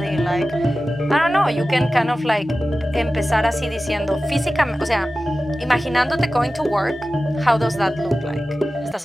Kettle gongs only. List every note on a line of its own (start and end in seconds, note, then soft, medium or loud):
0.00 1.07 D3 medium
0.00 0.14 D4 medium
0.18 0.26 D#4 soft
0.64 1.99 D4 medium
1.11 1.19 D#4 soft
1.57 2.92 D3 medium
2.04 2.12 D#4 soft
2.49 3.84 D4 medium
2.54 5.25 D2 medium
2.96 3.04 D#4 soft
3.88 3.96 D#4 soft
4.35 5.69 D4 medium
4.81 4.89 D#4 soft
5.27 6.62 D3 medium
5.73 5.81 D#4 soft
6.19 7.58 D4 medium
6.65 6.73 D#4 soft
7.13 8.58 D3 medium
7.62 7.70 D#4 medium
8.11 8.93 D4 medium
8.62 8.70 D#4 medium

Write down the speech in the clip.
y like, I don't know, you can kind of like empezar así diciendo físicamente, o sea, imaginándote going to work, how does that look like? Estás